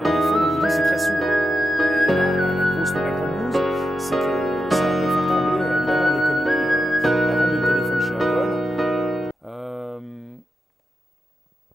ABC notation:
X:1
M:4/4
L:1/8
Q:1/4=103
K:B
V:1 name="Soft synth lead"
d' e' g'2 g'4 | f'3 z4 z | z d'2 f'3 g'2 | f'6 z2 |]
V:2 name="Grand piano"
[DEGBd] z [EGBde] z [DEFGBd] z [DEGBd] [CFGAc]- | [CFGAc] z [CFGAd] z [CFGAc] z [CFGAd] z | [DFAcd] z [DFAcf] z [DFAcf] z [DFAcf] z | [DFABd] z [DFABd] z [DFABd] z [DFABd] z |]
V:3 name="Grand piano" clef=bass
[E,,E,]6- [E,,E,] [F,,,F,,]- | [F,,,F,,]6- [F,,,F,,] z | [F,,,F,,]8 | [B,,,B,,]8 |]